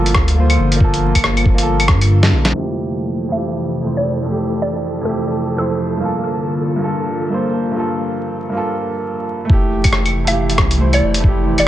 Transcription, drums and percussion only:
0.06 closed hi-hat
0.15 kick, cross-stick
0.28 closed hi-hat
0.50 closed hi-hat, claves
0.72 closed hi-hat
0.80 kick
0.94 closed hi-hat
1.15 kick, closed hi-hat, claves
1.24 cross-stick
1.37 closed hi-hat, claves
1.46 kick
1.58 closed hi-hat
1.80 closed hi-hat, claves
1.88 kick, cross-stick
2.01 closed hi-hat, claves
2.23 snare, closed hi-hat
2.45 snare, closed hi-hat
9.50 kick
9.84 kick, closed hi-hat, claves
9.93 cross-stick
10.05 closed hi-hat, claves
10.27 closed hi-hat
10.50 closed hi-hat
10.58 kick, cross-stick
10.71 closed hi-hat
10.93 closed hi-hat, claves
11.14 closed hi-hat
11.24 kick
11.58 closed hi-hat, claves

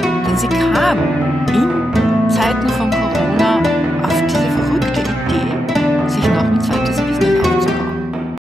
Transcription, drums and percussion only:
0.26 frame drum
0.98 frame drum
1.21 frame drum
1.70 frame drum
1.93 frame drum
2.41 frame drum
3.12 frame drum
3.36 frame drum
3.84 frame drum
4.08 frame drum
4.55 frame drum
5.26 frame drum
5.51 frame drum
5.99 frame drum
6.22 frame drum
6.69 frame drum
7.42 frame drum
7.66 frame drum
8.13 frame drum

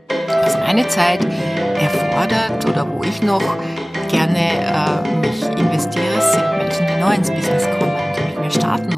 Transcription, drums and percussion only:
0.09 high bongo, high conga, high timbale, claves
0.28 high conga, high timbale
0.46 high bongo, high conga, high timbale, low timbale, claves
0.64 high bongo, high conga
0.83 high bongo, high conga, high timbale
1.01 high bongo, high conga, high timbale, claves
1.20 high bongo, low bongo, high conga, low timbale
1.38 high bongo, high conga
1.57 high bongo, high conga, high timbale, claves
1.75 high conga, high timbale
1.93 high bongo, high conga, low timbale
2.12 high bongo, high conga, high timbale
2.30 high bongo, high conga, low conga, high timbale, claves
2.49 high bongo, high conga, low conga
2.67 high bongo, low bongo, high conga, high timbale, low timbale
2.85 high bongo, high conga
3.03 high bongo, high conga, high timbale, claves
3.22 high conga, high timbale
3.40 high bongo, high conga, high timbale, low timbale, claves
3.58 high bongo, high conga
3.76 high bongo, high conga, high timbale
3.94 high bongo, high conga, high timbale, claves
4.13 high bongo, low bongo, high conga, low timbale
4.31 high bongo, high conga
4.50 high bongo, high conga, high timbale, claves
4.68 high conga, high timbale
4.86 high bongo, high conga, low timbale
5.05 high bongo, high conga, high timbale
5.23 high bongo, high conga, low conga, high timbale, claves
5.42 low bongo, high conga
5.60 low bongo, high conga, high timbale, low timbale
5.78 low bongo, high conga
5.96 high bongo, high conga, high timbale, claves
6.15 high conga, high timbale
6.33 high bongo, high conga, high timbale, low timbale, claves
6.52 high bongo, high conga
6.70 high bongo, high conga, high timbale
6.88 high bongo, high conga, high timbale, claves
7.07 high bongo, low bongo, high conga, low timbale
7.25 high bongo, high conga
7.43 high bongo, high conga, high timbale, claves
7.62 high conga, high timbale
7.80 high bongo, high conga, low timbale
7.99 high bongo, high conga, high timbale
8.17 high bongo, high conga, low conga, high timbale, claves
8.36 high bongo, high conga
8.54 high bongo, low bongo, high conga, high timbale, low timbale
8.73 high bongo, high conga
8.91 high bongo, high conga, high timbale, claves

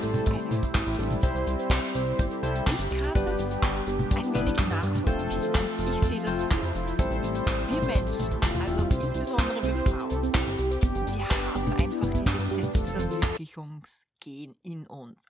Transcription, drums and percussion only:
0.03 closed hi-hat
0.14 closed hi-hat, high tom
0.26 kick, closed hi-hat
0.39 closed hi-hat
0.51 closed hi-hat, high tom
0.63 kick, closed hi-hat
0.75 kick, clap, closed hi-hat
0.87 closed hi-hat
0.99 closed hi-hat
1.11 closed hi-hat, high tom
1.23 kick, closed hi-hat, cabasa
1.36 closed hi-hat
1.47 closed hi-hat, cabasa
1.59 closed hi-hat, cabasa
1.70 kick, clap, closed hi-hat, cabasa
1.83 closed hi-hat, cabasa
1.94 closed hi-hat, cabasa
2.07 cabasa
2.19 kick, closed hi-hat, cabasa
2.30 closed hi-hat, cabasa
2.43 closed hi-hat, cabasa
2.55 closed hi-hat, cabasa
2.67 kick, clap, closed hi-hat, cabasa
2.79 closed hi-hat
2.91 closed hi-hat, cabasa
3.03 closed hi-hat, cabasa
3.15 kick, closed hi-hat, cabasa
3.27 closed hi-hat
3.38 closed hi-hat, cabasa
3.51 closed hi-hat, cabasa
3.63 kick, clap, closed hi-hat, cabasa
3.75 closed hi-hat, cabasa
3.87 closed hi-hat, cabasa
3.99 high tom, cabasa
4.11 kick, closed hi-hat, cabasa
4.23 closed hi-hat, cabasa
4.35 closed hi-hat, high tom, cabasa
4.47 kick, closed hi-hat, cabasa
4.58 kick, clap, closed hi-hat, cabasa
4.71 closed hi-hat
4.83 closed hi-hat, cabasa
4.95 closed hi-hat, high tom, cabasa
5.07 kick, closed hi-hat, cabasa
5.19 closed hi-hat
5.31 closed hi-hat, cabasa
5.42 closed hi-hat, cabasa
5.55 kick, clap, closed hi-hat, cabasa
5.67 closed hi-hat, cabasa
5.78 closed hi-hat, cabasa
5.92 cabasa
6.02 kick, closed hi-hat, cabasa
6.14 closed hi-hat, cabasa
6.27 closed hi-hat, cabasa
6.39 closed hi-hat, cabasa
6.50 kick, clap, closed hi-hat, cabasa
6.62 closed hi-hat
6.75 closed hi-hat, cabasa
6.87 closed hi-hat, cabasa
6.99 kick, closed hi-hat, cabasa
7.11 closed hi-hat, cabasa
7.23 closed hi-hat, cabasa
7.35 closed hi-hat, cabasa
7.47 kick, clap, closed hi-hat, cabasa
7.59 closed hi-hat, cabasa
7.71 closed hi-hat, cabasa
7.82 closed hi-hat, high tom, cabasa
7.95 kick, closed hi-hat, cabasa
8.07 closed hi-hat, cabasa
8.19 closed hi-hat, high tom, cabasa
8.31 kick, closed hi-hat, cabasa
8.43 kick, clap, closed hi-hat, high tom, cabasa
8.55 closed hi-hat, high tom, cabasa
8.67 closed hi-hat, cabasa
8.79 closed hi-hat, mid tom, cabasa
8.91 kick, closed hi-hat, cabasa
9.03 closed hi-hat
9.14 closed hi-hat, cabasa
9.27 closed hi-hat, cabasa
9.38 kick, clap, closed hi-hat, cabasa
9.51 closed hi-hat, cabasa
9.63 closed hi-hat, cabasa
9.75 cabasa
9.86 kick, closed hi-hat, cabasa
9.99 closed hi-hat, cabasa
10.10 closed hi-hat, cabasa
10.23 closed hi-hat, cabasa
10.35 kick, clap, closed hi-hat, cabasa
10.48 closed hi-hat
10.58 closed hi-hat, cabasa
10.71 closed hi-hat, cabasa
10.81 kick, closed hi-hat, cabasa
10.95 closed hi-hat
11.07 closed hi-hat, cabasa
11.19 closed hi-hat, cabasa
11.30 kick, clap, closed hi-hat, cabasa
11.43 closed hi-hat, cabasa
11.55 closed hi-hat, cabasa
11.67 high tom, cabasa
11.79 kick, closed hi-hat, cabasa
11.90 closed hi-hat, cabasa
12.03 closed hi-hat, high tom, cabasa
12.15 kick, closed hi-hat, cabasa
12.26 kick, clap, closed hi-hat, cabasa
12.39 closed hi-hat
12.50 closed hi-hat, cabasa
12.63 closed hi-hat, high tom, cabasa
12.75 kick, closed hi-hat, cabasa
12.87 closed hi-hat
12.99 closed hi-hat, cabasa
13.11 closed hi-hat, cabasa
13.23 kick, clap, closed hi-hat, cabasa

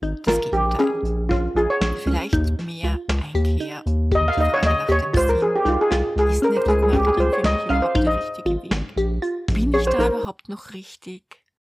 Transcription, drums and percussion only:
0.02 closed hi-hat
0.28 snare, closed hi-hat
0.53 closed hi-hat
0.79 snare, closed hi-hat
1.05 closed hi-hat
1.31 kick, snare, closed hi-hat
1.57 closed hi-hat
1.81 snare, closed hi-hat
2.07 closed hi-hat
2.32 kick, closed hi-hat
2.59 snare, closed hi-hat
2.84 closed hi-hat
3.09 snare, closed hi-hat
3.35 closed hi-hat
3.60 closed hi-hat
3.86 closed hi-hat
4.12 kick, closed hi-hat
4.37 closed hi-hat
4.63 snare, closed hi-hat
4.89 snare, closed hi-hat
5.14 kick, closed hi-hat
5.40 closed hi-hat
5.66 snare, closed hi-hat
5.92 snare, closed hi-hat
6.18 snare, closed hi-hat
6.43 closed hi-hat
6.68 closed hi-hat
6.93 kick, closed hi-hat
7.20 closed hi-hat
7.44 snare, closed hi-hat
7.70 closed hi-hat
7.95 kick, closed hi-hat
8.21 closed hi-hat
8.46 closed hi-hat
8.71 snare, closed hi-hat
8.97 closed hi-hat
9.23 closed hi-hat
9.48 kick, snare, closed hi-hat
9.74 closed hi-hat
10.00 snare, closed hi-hat

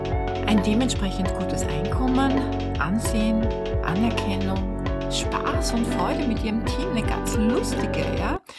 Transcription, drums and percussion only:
0.05 closed hi-hat
0.12 kick
0.28 cross-stick, closed hi-hat
0.35 open hi-hat
0.50 closed hi-hat
0.58 cross-stick
0.73 closed hi-hat
0.80 open hi-hat
0.95 kick, closed hi-hat
1.25 kick, cross-stick, open hi-hat
1.40 closed hi-hat
1.63 kick, closed hi-hat
1.70 open hi-hat
1.85 closed hi-hat
1.93 kick
2.08 cross-stick, closed hi-hat
2.15 open hi-hat
2.30 closed hi-hat
2.37 cross-stick
2.52 closed hi-hat
2.60 open hi-hat
2.75 kick, closed hi-hat
3.05 kick, cross-stick, open hi-hat
3.20 closed hi-hat
3.43 kick, closed hi-hat
3.50 open hi-hat
3.65 closed hi-hat
3.73 kick
3.88 cross-stick, closed hi-hat
3.95 open hi-hat
4.10 closed hi-hat
4.18 cross-stick
4.33 closed hi-hat
4.41 open hi-hat
4.56 kick, closed hi-hat
4.86 kick, cross-stick, open hi-hat
5.01 closed hi-hat
5.24 kick, closed hi-hat
5.32 open hi-hat
5.47 closed hi-hat
5.54 kick
5.69 cross-stick, closed hi-hat
5.77 open hi-hat
5.92 closed hi-hat
5.99 cross-stick
6.14 closed hi-hat
6.22 open hi-hat
6.37 kick, closed hi-hat
6.67 kick, cross-stick, open hi-hat
6.82 closed hi-hat
7.04 kick, closed hi-hat
7.12 open hi-hat
7.27 closed hi-hat
7.34 kick
7.50 cross-stick, closed hi-hat
7.57 open hi-hat
7.72 closed hi-hat
7.80 cross-stick
7.95 closed hi-hat
8.02 open hi-hat
8.17 kick, closed hi-hat

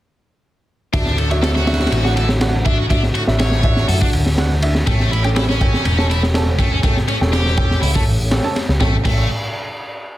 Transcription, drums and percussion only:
0.94 kick, ride
1.06 snare
1.18 ride
1.31 ride
1.43 snare, ride
1.56 snare
1.67 snare, ride
1.73 snare, ride
1.80 snare, ride
1.86 snare, ride
1.92 ride
2.05 snare
2.17 ride
2.29 snare
2.41 snare, ride
2.66 kick, ride
2.90 kick, ride
3.03 snare
3.15 ride
3.27 snare
3.39 snare, ride
3.52 snare
3.63 kick, ride
3.76 snare
3.89 open hi-hat
4.02 kick
4.13 ride
4.26 snare
4.38 snare, ride
4.62 ride
4.75 snare
4.87 kick, ride
5.00 snare
5.13 ride
5.24 ride
5.36 snare, ride
5.49 snare
5.61 kick, ride
5.74 snare
5.85 ride
5.99 snare
6.11 ride
6.23 snare
6.34 snare, ride
6.59 kick, ride
6.83 kick, ride
6.97 snare
7.08 ride
7.22 snare
7.33 snare, ride
7.46 snare
7.57 kick, ride
7.71 snare
7.83 open hi-hat
7.96 kick
8.31 snare, ride
8.56 snare, ride
8.69 snare
8.81 kick, snare
9.05 kick, crash

